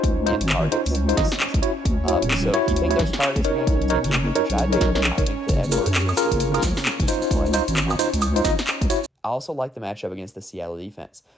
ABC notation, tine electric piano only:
X:1
M:4/4
L:1/16
Q:"Swing 16ths" 1/4=132
K:C#mix
V:1 name="Tine electric piano"
[DE^B]2 [DEB] z3 [DEB] z2 [DEB] [DEd] z3 [=EFc] z | z2 [=EFc] z3 [EFc]3 [EFc] z4 [DAc]2- | [DAc]2 [DAc] z3 [DAc] z2 [DAc] [DAc] [DAc] z [DAc] z2 | z2 [EGA] z3 [EGA]3 [EGA] z4 [DE^B]2- |
[DE^B]2 [DEB] z3 [DEB] z2 [DEB] [DEd] z3 [=EFc] z |]